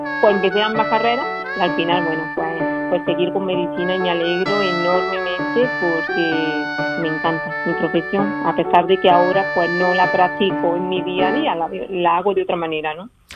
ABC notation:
X:1
M:4/4
L:1/8
Q:1/4=129
K:D
V:1 name="Muted trumpet"
c2 f e3 c2 | d2 d4 z2 | c2 f e3 c2 | d2 g f3 d2 |
A2 d c2 z A c | d6 z2 | d z6 z |]
V:2 name="Grand piano"
[D,Dd] [F,FA]2 [D,Dd]2 [F,FA]2 [D,Dd] | [D,Dd]2 [F,FG] [D,Dd]2 [D,Dd]2 [D,Dd]- | [D,Dd] [F,FA]2 [D,Dd]2 [F,FA]2 [D,Dd] | [D,Dd]2 [F,FG] [D,Dd]2 [D,Dd]2 [D,Dd]- |
[D,Dd] [F,FA]2 [D,Dc]2 [F,FA]2 [D,Dd] | [D,Dd]2 [F,FG] [D,Dd]2 [D,Dd]2 [D,Dd] | [D,A,CDFA] z6 z |]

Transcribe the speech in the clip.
pues empecé ambas carreras y al final, bueno, pues, pues seguir con medicina y me alegro enormemente porque me encanta mi profesión, a pesar de que ahora pues no la practico en mi día a día, la, la hago de otra manera, ¿no?